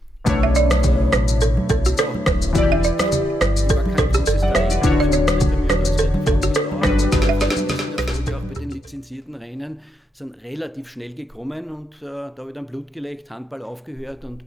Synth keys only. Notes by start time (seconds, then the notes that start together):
0.24 B2 A3 D4 E4
0.29 C#5
2.53 E3 E4 F#4
2.58 D5
2.63 G4
4.42 D5 F#5
4.55 C#5 E5
4.71 B4 D5
4.81 D3 D4 E4
4.86 C#5
4.91 F#4
6.81 G3 D4 F#4
6.86 B4
8.84 D5
9.12 G5